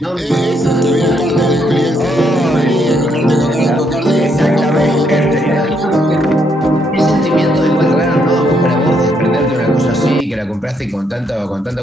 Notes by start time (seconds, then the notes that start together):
0.30 C3 F3 A3 C4 F4 A4
0.65 C3 F3 A3 C4
1.00 C3 F3 A3 C4
1.35 C3 F3 A3 C4
1.70 C3 F3 A3 C4
2.17 D3 F3 A#3 C4 D4 A#4
2.52 D3 F3 A#3 C4
2.88 D3 F3 A#3 C4
3.23 D3 F3 A#3 C4
3.58 D3 F3 A#3 C4
4.05 D3 G3 A#3 D4 G4 A#4
4.40 D3 G3 A#3 D4
4.75 D3 G3 A#3 D4
5.10 D3 G3 A#3 D4
5.45 D3 G3 A#3 D4
5.92 D#3 G3 C4 D#4 C5
6.27 D#3 G3 C4 D#4
6.62 D#3 G3 C4 D#4
6.98 D#3 G3 C4 D#4
7.33 D#3 G3 C4 D#4
7.45 D#3 G3 C4 D#4
7.80 C3 F3 A3 C4 A4
8.15 C3 F3 A3 C4
8.50 C3 F3 A3 C4
8.85 C3 F3 A3 C4
9.20 C3 F3 A3 C4
9.67 D3 F3 A#3 C4 F4
10.02 D3 F3 A#3 C4